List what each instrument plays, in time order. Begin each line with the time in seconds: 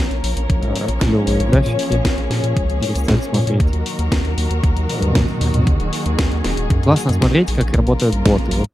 Already playing: string section F3 A#3 C#4 A#4 C#5
0.11 analog synth bass A#1, closed hi-hat
0.24 analog synth bass A#1, open hi-hat
0.37 analog synth bass A#1, closed hi-hat
0.50 analog synth bass A#1, kick, closed hi-hat
0.63 analog synth bass A#1, closed hi-hat
0.76 open hi-hat
0.88 analog synth bass A#1, closed hi-hat
1.01 analog synth bass A#1, kick, snare, closed hi-hat
1.27 analog synth bass A#1, open hi-hat
1.40 analog synth bass A#1, closed hi-hat
1.53 analog synth bass A#1, string section G#4, kick, closed hi-hat
1.66 analog synth bass A#2, closed hi-hat
1.79 open hi-hat
1.92 analog synth bass A#1, closed hi-hat
2.05 analog synth bass A#1, kick, snare, closed hi-hat
2.18 analog synth bass A#1, closed hi-hat
2.30 analog synth bass A#2, snare, open hi-hat
2.43 analog synth bass A#2, closed hi-hat
2.57 analog synth bass C#2, kick, closed hi-hat
2.70 analog synth bass C#2, closed hi-hat
2.83 open hi-hat
2.95 analog synth bass C#2, closed hi-hat
3.08 analog synth bass A#2, kick, snare, closed hi-hat
3.34 analog synth bass A#2, open hi-hat
3.47 analog synth bass A#2, closed hi-hat
3.60 analog synth bass D#2, string section D#3 F#3 F#4 A#4, kick, closed hi-hat
3.73 analog synth bass D#2, closed hi-hat
3.86 open hi-hat
3.99 analog synth bass D#2, closed hi-hat
4.12 analog synth bass D#2, kick, snare, closed hi-hat
4.25 analog synth bass D#2, closed hi-hat
4.38 analog synth bass D#2, open hi-hat
4.51 analog synth bass D#2, closed hi-hat
4.64 analog synth bass D#2, kick, closed hi-hat
4.76 analog synth bass D#2, closed hi-hat
4.89 open hi-hat
5.02 analog synth bass D#2, closed hi-hat
5.15 analog synth bass D#2, kick, snare, closed hi-hat
5.41 analog synth bass D#2, open hi-hat
5.54 analog synth bass D#2, closed hi-hat
5.67 analog synth bass D#2, string section G#4, kick, closed hi-hat
5.80 analog synth bass D#1, closed hi-hat
5.93 open hi-hat
6.06 analog synth bass D#2, closed hi-hat
6.19 analog synth bass D#2, kick, snare, closed hi-hat
6.32 analog synth bass D#2, closed hi-hat
6.44 analog synth bass D#1, snare, open hi-hat
6.57 analog synth bass D#1, closed hi-hat
6.70 analog synth bass F#2, kick, closed hi-hat
6.83 analog synth bass F#2, closed hi-hat
6.96 open hi-hat
7.09 analog synth bass F#2, closed hi-hat
7.22 analog synth bass A#1, kick, snare, closed hi-hat
7.48 analog synth bass A#1, open hi-hat
7.61 analog synth bass A#1, closed hi-hat
7.74 analog synth bass A#1, string section C#3 F3 A#3 F4 A#4, kick, closed hi-hat
7.87 analog synth bass A#1, closed hi-hat
8.00 open hi-hat
8.13 analog synth bass A#1, closed hi-hat
8.26 analog synth bass A#1, kick, snare, closed hi-hat
8.38 analog synth bass A#1, closed hi-hat
8.51 analog synth bass A#1, open hi-hat